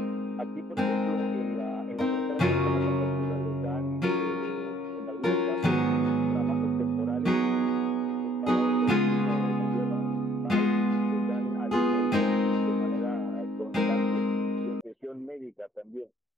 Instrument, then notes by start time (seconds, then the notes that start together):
steel-string acoustic guitar
Already playing: G#3 C4 D#4 A#4
0.77 G#3 C4 D#4 A#4
1.98 C4 D#4 A#4
2.39 F#2 C#3 F#3 C#4 F4 A#4
4.02 F#3 C#4 F4 A#4
5.24 F#3 C#4 F4 A#4
5.63 G#2 D#3 F#3 B3 D#4 G#4
7.25 F#3 B3 D#4 G#4
8.46 F#3 B3 D#4 G#4
8.87 C#3 G#3 B3 F4 G#4
10.50 G#3 B3 F4 G#4
11.71 B3 F4 G#4
12.12 G#3 C4 D#4 A#4
13.74 G#3 C4 D#4 A#4